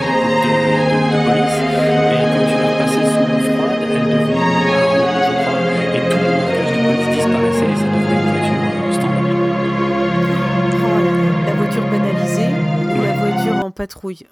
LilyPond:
<<
  \new Staff \with { instrumentName = "Violin section" } { \time 12/8 \key des \major \tempo 4. = 54 bes''4 aes''8 ges''8 f''8 ges''8 aes''4. r4. | bes''8 aes''8 ges''8 f''8 ees''8 f''8 ees''4 des''8 c''8 f''8 ees''8 | des''1 ees''8 f''4 ges''8 | }
  \new Staff \with { instrumentName = "Violin section" } { \time 12/8 \key des \major c''4. ees''1~ ees''8 | des''4. c''4. bes'4. aes'4. | f'1~ f'4~ f'16 r8. | }
  \new Staff \with { instrumentName = "Viola section" } { \time 12/8 \key des \major << { aes'1. | aes'2. ges'4. f'4.~ | f'1~ f'4.~ f'16 r16 | } \\ { c'1. | des'2. bes4. ges4. | f1~ f4.~ f16 r16 | } >> }
  \new Staff \with { instrumentName = "Cello section" } { \clef bass \time 12/8 \key des \major ees,1. | f,2. ges,4. aes,4. | des4. f8 ges8 f8 ees8 des8 f8 ees8 des8 c8 | }
  \new Staff \with { instrumentName = "Double bass section" } { \clef bass \time 12/8 \key des \major ees,1. | f,,2. ges,,4. aes,,4. | des,1~ des,4.~ des,16 r16 | }
>>